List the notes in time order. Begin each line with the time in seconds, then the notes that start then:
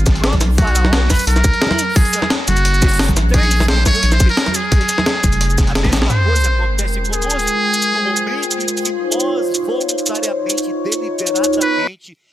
Already playing: G#1
0.06 kick, snare, closed hi-hat, high conga, cabasa
0.16 closed hi-hat
0.24 snare, closed hi-hat
0.33 kick, closed hi-hat, high conga
0.41 B1, snare, closed hi-hat, cabasa
0.58 F#4, kick, closed hi-hat, high conga
0.67 closed hi-hat
0.76 closed hi-hat, cabasa
0.84 snare, high conga
0.93 snare, closed hi-hat
1.10 B4, kick, snare, closed hi-hat, high conga, cabasa
1.19 closed hi-hat, cabasa
1.27 B1 A#4, closed hi-hat
1.36 snare, cabasa
1.44 B1, kick, closed hi-hat, high conga, cabasa
1.53 closed hi-hat
1.62 snare, closed hi-hat
1.71 snare, closed hi-hat, high conga
1.79 closed hi-hat, cabasa
1.96 G#4, kick, closed hi-hat, high conga
2.05 closed hi-hat
2.13 closed hi-hat, cabasa
2.22 snare, high conga
2.30 snare, closed hi-hat
2.48 F#1 F#4, closed hi-hat, high conga, cabasa
2.57 closed hi-hat, cabasa
2.65 closed hi-hat
2.74 cabasa
2.82 kick, snare, closed hi-hat, high conga, cabasa
2.91 closed hi-hat
2.99 snare, closed hi-hat
3.08 kick, closed hi-hat, high conga
3.17 A#1, snare, closed hi-hat, cabasa
3.34 G#4, kick, closed hi-hat, high conga
3.43 closed hi-hat
3.51 closed hi-hat, cabasa
3.60 snare, high conga
3.68 C5, snare, closed hi-hat
3.86 C#5, kick, snare, closed hi-hat, high conga, cabasa
3.95 closed hi-hat, cabasa
4.03 A#1, closed hi-hat
4.12 C5, snare, cabasa
4.20 A#1, kick, closed hi-hat, high conga, cabasa
4.29 A#4, closed hi-hat
4.37 snare, closed hi-hat
4.46 snare, closed hi-hat, high conga
4.54 G#4, closed hi-hat, cabasa
4.72 kick, closed hi-hat, high conga
4.81 closed hi-hat
4.89 closed hi-hat, cabasa
4.98 snare, high conga
5.06 snare, closed hi-hat
5.23 F1, kick, closed hi-hat, high conga, cabasa
5.32 closed hi-hat, cabasa
5.41 closed hi-hat
5.50 cabasa
5.58 kick, snare, closed hi-hat, high conga, cabasa
5.67 closed hi-hat
5.75 snare, closed hi-hat
5.84 kick, snare, closed hi-hat, high conga
5.92 A#1, snare, closed hi-hat, cabasa
6.02 snare
6.10 G#3 F4 A#4 C5 G5, sub drop, cabasa
6.36 cabasa
6.44 cabasa
6.79 cabasa
7.05 cabasa
7.13 G#4, cabasa
7.22 cabasa
7.30 cabasa
7.39 cabasa
7.48 cabasa
7.74 cabasa
7.82 cabasa
8.17 cabasa
8.43 cabasa
8.51 cabasa
8.60 cabasa
8.68 cabasa
8.77 cabasa
8.86 D#4 C#5, cabasa
9.12 cabasa
9.20 cabasa
9.55 cabasa
9.81 cabasa
9.89 cabasa
9.98 cabasa
10.06 cabasa
10.15 cabasa
10.23 cabasa
10.50 cabasa
10.58 cabasa
10.92 cabasa
11.19 cabasa
11.27 cabasa
11.36 cabasa
11.44 cabasa
11.53 cabasa
11.62 B3 B4 A#5, cabasa